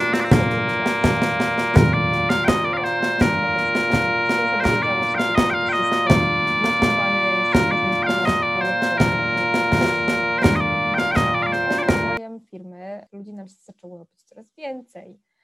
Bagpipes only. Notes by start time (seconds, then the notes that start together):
Already playing: A#2 A#3 D4 F4
0.13 C4
0.20 D4
0.24 C4
0.33 A#3
1.76 A#4
1.93 D5
2.29 F5
2.44 D#5 G5
2.65 D5
2.73 D5 F5
2.84 C5
3.21 A#4
4.60 A#4 C5
4.82 D5
5.15 F5 G5
5.35 D#5
5.50 F5 G5
5.69 D#5 G5
6.07 D5
7.53 A#4
7.71 D5
8.03 F5 G5
8.25 D#5
8.43 D5
8.61 C5
8.97 A#4
10.38 C5
10.43 A#4
10.55 D#5
10.60 D5
10.94 F5 G5
11.11 G5
11.16 D#5
11.34 D5
11.43 D5 F5
11.52 C5
11.78 D5
11.83 C5
11.88 A#4